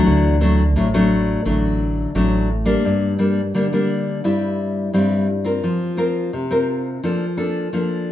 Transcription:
0.00 0.36 F#3 medium
0.00 0.36 A3 medium
0.00 0.36 D4 medium
0.07 0.76 D2 medium
0.07 0.73 D3 medium
0.41 0.62 F#3 medium
0.41 0.62 A3 medium
0.41 0.62 D4 medium
0.76 1.35 A1 medium
0.76 1.42 A2 medium
0.76 0.87 F#3 medium
0.76 0.87 A3 medium
0.76 0.87 D4 medium
0.94 1.40 F#3 medium
0.94 1.41 A3 medium
0.94 1.41 D4 medium
1.45 2.05 A1 medium
1.45 2.12 D3 medium
1.45 2.10 F#3 medium
1.45 2.10 A3 medium
1.45 2.10 D4 medium
2.15 2.74 A1 medium
2.15 2.81 A2 medium
2.15 2.48 F#3 medium
2.15 2.48 A3 medium
2.15 2.48 D4 medium
2.65 3.13 G3 medium
2.65 3.13 A#3 medium
2.65 3.13 D4 medium
2.85 3.51 G2 medium
3.19 3.40 G3 medium
3.19 3.40 A#3 medium
3.19 3.40 D4 medium
3.54 4.21 D3 medium
3.54 3.65 G3 medium
3.54 3.65 A#3 soft
3.54 3.65 D4 medium
3.73 4.19 G3 soft
3.73 4.19 A#3 medium
3.73 4.19 D4 medium
4.24 4.90 G2 medium
4.24 4.88 G3 soft
4.24 4.88 C4 soft
4.24 4.88 E4 medium
4.93 5.60 G2 medium
4.93 5.26 G3 soft
4.93 5.27 C4 medium
4.93 5.27 E4 medium
5.44 5.92 C4 medium
5.44 5.92 F4 medium
5.44 5.92 A#4 medium
5.64 6.30 F3 medium
5.97 6.30 C4 medium
5.97 6.31 F4 medium
5.97 6.31 A#4 medium
6.33 6.99 C3 medium
6.51 6.97 C4 medium
6.51 6.97 F4 medium
6.51 6.98 A#4 medium
7.04 7.69 F3 medium
7.04 7.24 A#3 soft
7.04 7.24 D4 medium
7.04 7.24 A4 medium
7.37 7.67 A#3 soft
7.37 7.67 D4 medium
7.37 7.67 A4 medium
7.73 8.11 F3 medium
7.73 8.11 A#3 soft
7.73 8.11 D4 medium
7.73 8.11 A4 soft

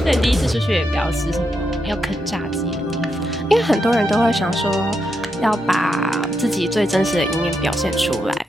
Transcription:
0.00 0.51 D2 loud
0.00 0.52 D4 medium
0.00 0.55 E5 loud
0.13 closed hi-hat medium
0.13 high tom medium
0.24 finger snap medium
0.24 kick medium
0.24 high tom medium
0.33 open hi-hat loud
0.33 mid tom medium
0.44 mid tom medium
0.53 2.11 D2 medium
0.53 2.11 D3 medium
0.53 2.77 D4 medium
0.53 2.11 E4 medium
0.53 2.11 F4 medium
0.53 1.26 D5 medium
0.53 closed hi-hat medium
0.53 sub drop medium
0.73 closed hi-hat soft
0.93 closed hi-hat medium
1.02 4.37 E5 medium
1.13 closed hi-hat soft
1.33 1.85 C5 medium
1.33 closed hi-hat medium
1.53 closed hi-hat medium
1.73 closed hi-hat medium
1.93 closed hi-hat soft
2.04 finger snap medium
2.13 3.71 E2 medium
2.13 3.71 E3 medium
2.13 3.71 C4 medium
2.13 3.71 G4 medium
2.13 closed hi-hat medium
2.33 closed hi-hat soft
2.50 4.37 C4 medium
2.50 closed hi-hat medium
2.73 closed hi-hat soft
2.93 closed hi-hat medium
3.04 finger snap soft
3.13 closed hi-hat soft
3.33 closed hi-hat medium
3.53 closed hi-hat soft
3.73 5.31 G2 medium
3.73 5.31 G3 medium
3.73 8.38 D4 medium
3.73 5.31 D4 medium
3.73 6.90 A#4 medium
3.73 4.45 G5 loud
3.73 closed hi-hat medium
3.93 closed hi-hat soft
4.07 6.93 A#4 medium
4.13 closed hi-hat medium
4.33 closed hi-hat soft
4.53 5.05 A#5 medium
4.53 closed hi-hat medium
4.73 closed hi-hat soft
4.93 closed hi-hat medium
5.13 closed hi-hat soft
5.24 finger snap medium
5.33 6.91 A#2 medium
5.33 6.91 F3 medium
5.33 6.91 D4 medium
5.33 closed hi-hat medium
5.53 closed hi-hat soft
5.73 closed hi-hat medium
5.93 closed hi-hat soft
6.13 closed hi-hat medium
6.24 finger snap medium
6.33 closed hi-hat soft
6.53 closed hi-hat medium
6.73 closed hi-hat soft
6.93 8.38 D2 medium
6.93 8.38 D3 medium
6.93 8.38 E4 medium
6.93 8.38 F4 medium
6.93 7.65 D5 loud
6.93 closed hi-hat medium
7.13 closed hi-hat soft
7.33 closed hi-hat medium
7.53 closed hi-hat soft
7.65 8.38 E5 medium
7.73 8.25 C5 medium
7.73 closed hi-hat medium
7.93 closed hi-hat soft
8.13 closed hi-hat medium
8.33 closed hi-hat soft

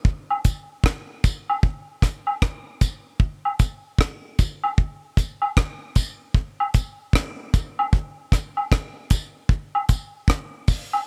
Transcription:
0.05 kick loud
0.30 high woodblock medium
0.45 kick medium
0.45 closed hi-hat medium
0.45 tambourine medium
0.84 kick loud
0.84 cross-stick loud
1.24 kick loud
1.24 closed hi-hat medium
1.24 tambourine medium
1.50 high woodblock medium
1.63 kick loud
2.02 kick medium
2.02 cross-stick medium
2.02 closed hi-hat medium
2.02 tambourine medium
2.27 high woodblock medium
2.42 kick loud
2.42 cross-stick loud
2.81 kick loud
2.81 closed hi-hat medium
2.81 tambourine medium
3.20 kick loud
3.45 high woodblock medium
3.59 kick loud
3.59 closed hi-hat medium
3.59 tambourine medium
3.99 kick loud
3.99 cross-stick loud
4.39 kick loud
4.39 closed hi-hat medium
4.39 tambourine medium
4.64 high woodblock medium
4.78 kick loud
5.17 kick loud
5.17 closed hi-hat medium
5.17 tambourine medium
5.42 high woodblock medium
5.57 kick loud
5.57 cross-stick loud
5.96 kick medium
5.96 closed hi-hat medium
5.96 tambourine medium
6.34 kick loud
6.60 high woodblock medium
6.74 kick medium
6.74 closed hi-hat medium
6.74 tambourine medium
7.13 kick loud
7.13 cross-stick loud
7.54 kick loud
7.54 closed hi-hat medium
7.54 tambourine medium
7.79 high woodblock medium
7.93 kick loud
8.32 kick loud
8.32 cross-stick medium
8.32 closed hi-hat medium
8.32 tambourine medium
8.57 high woodblock medium
8.72 kick loud
8.72 cross-stick loud
9.10 kick loud
9.10 closed hi-hat medium
9.10 tambourine medium
9.49 kick loud
9.75 high woodblock medium
9.89 kick medium
9.89 closed hi-hat medium
9.89 tambourine medium
10.28 kick loud
10.28 cross-stick loud
10.68 kick loud
10.68 open hi-hat medium
10.68 tambourine medium
10.93 high woodblock medium

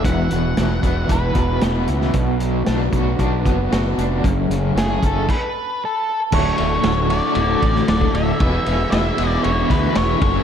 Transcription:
0.04 0.28 E1 medium
0.04 1.36 E2 medium
0.04 2.13 B3 medium
0.04 2.13 E4 soft
0.04 5.25 F#4 medium
0.04 4.20 B4 medium
0.04 1.13 F#5 loud
0.04 kick medium
0.04 closed hi-hat medium
0.31 0.55 E1 medium
0.31 1.34 B2 medium
0.31 closed hi-hat medium
0.57 0.81 E1 medium
0.57 1.08 E3 medium
0.57 snare loud
0.57 closed hi-hat medium
0.83 1.07 E1 medium
0.83 1.61 B3 medium
0.83 kick medium
0.83 closed hi-hat medium
1.09 1.33 E1 medium
1.09 1.87 E3 medium
1.09 1.59 B4 medium
1.09 kick medium
1.09 closed hi-hat medium
1.35 1.59 E1 medium
1.35 2.13 B2 medium
1.35 kick medium
1.35 closed hi-hat medium
1.61 1.86 E1 medium
1.61 2.15 B3 medium
1.61 snare loud
1.61 closed hi-hat medium
1.88 2.12 C#2 medium
1.88 2.15 E3 medium
1.88 closed hi-hat medium
2.01 snare soft
2.13 2.63 B1 medium
2.13 3.45 B2 medium
2.13 4.22 B3 medium
2.13 4.22 D4 soft
2.13 kick loud
2.13 closed hi-hat medium
2.40 3.72 F#3 medium
2.40 closed hi-hat medium
2.66 2.91 B1 medium
2.66 3.19 D4 medium
2.66 snare loud
2.66 closed hi-hat medium
2.93 3.17 B1 medium
2.93 3.71 F#4 medium
2.93 kick medium
2.93 closed hi-hat medium
3.19 3.43 B1 medium
3.19 3.98 D4 medium
3.19 kick medium
3.19 closed hi-hat medium
3.46 3.69 F#1 medium
3.46 4.25 B3 medium
3.46 kick medium
3.46 closed hi-hat medium
3.72 3.96 F#1 medium
3.72 4.24 F#4 medium
3.72 snare loud
3.72 closed hi-hat medium
3.98 4.22 F1 medium
3.98 4.24 D4 medium
3.98 closed hi-hat medium
4.24 4.48 F#1 medium
4.24 5.28 F#2 medium
4.24 5.28 A3 medium
4.24 5.27 C#4 medium
4.24 5.27 G#4 medium
4.24 kick loud
4.24 closed hi-hat medium
4.50 4.74 F#1 medium
4.50 5.29 C#3 medium
4.50 closed hi-hat medium
4.75 4.99 F#1 medium
4.75 5.28 A3 medium
4.75 5.04 G#4 medium
4.75 snare loud
4.75 closed hi-hat medium
5.02 5.26 F#1 medium
5.02 5.29 C#4 medium
5.02 5.30 A4 medium
5.02 kick medium
5.02 closed hi-hat medium
5.29 5.83 B4 medium
5.29 kick medium
5.29 crash medium
5.85 6.19 A4 medium
6.32 6.50 D1 loud
6.32 7.09 D2 medium
6.32 7.09 A2 loud
6.32 7.09 D3 loud
6.32 8.39 A3 medium
6.32 7.09 A3 loud
6.32 8.38 D4 medium
6.32 10.43 F#4 medium
6.32 7.09 F#4 loud
6.32 8.39 A4 medium
6.32 7.09 C#5 medium
6.32 kick loud
6.32 crash loud
6.58 6.77 D1 medium
6.58 ride medium
6.83 7.19 D1 medium
6.83 snare loud
6.83 ride medium
7.09 8.39 D2 medium
7.09 8.39 A2 medium
7.09 8.39 D3 medium
7.09 8.39 A3 medium
7.09 8.42 F#4 medium
7.09 8.10 D5 medium
7.09 ride medium
7.35 7.54 D1 medium
7.35 ride loud
7.62 7.80 A1 medium
7.62 kick medium
7.62 ride medium
7.75 snare soft
7.88 8.06 D1 medium
7.88 snare loud
7.88 ride loud
8.01 kick medium
8.13 8.31 D1 medium
8.13 8.90 E5 medium
8.13 ride medium
8.40 8.58 E1 loud
8.40 9.16 E2 medium
8.40 9.17 B2 medium
8.40 9.17 E3 loud
8.40 9.17 G#3 loud
8.40 10.20 B3 medium
8.40 9.17 B3 loud
8.40 10.20 E4 medium
8.40 9.16 E4 medium
8.40 10.20 G#4 medium
8.40 kick loud
8.40 ride loud
8.66 8.84 E1 medium
8.66 ride medium
8.91 9.10 E1 medium
8.91 9.40 E5 medium
8.91 snare loud
8.91 ride loud
9.17 9.36 E1 medium
9.17 10.19 E2 medium
9.17 10.20 B2 medium
9.17 10.21 E3 medium
9.17 10.20 G#3 medium
9.17 10.20 B3 medium
9.17 10.20 E4 medium
9.17 ride medium
9.44 9.62 E1 medium
9.44 9.68 C#5 medium
9.44 ride loud
9.70 9.87 D2 medium
9.70 9.97 B4 medium
9.70 kick medium
9.70 snare soft
9.70 ride medium
9.95 10.13 E1 medium
9.95 10.43 C#5 medium
9.95 snare loud
9.95 ride loud
10.20 10.39 F#1 medium
10.20 10.43 F#2 medium
10.20 10.43 C#3 medium
10.20 10.43 F#3 loud
10.20 10.43 A3 loud
10.20 10.43 A3 medium
10.20 10.43 C#4 medium
10.20 10.43 C#4 loud
10.20 10.43 F#4 loud
10.20 10.43 A4 medium
10.20 kick loud
10.20 ride medium

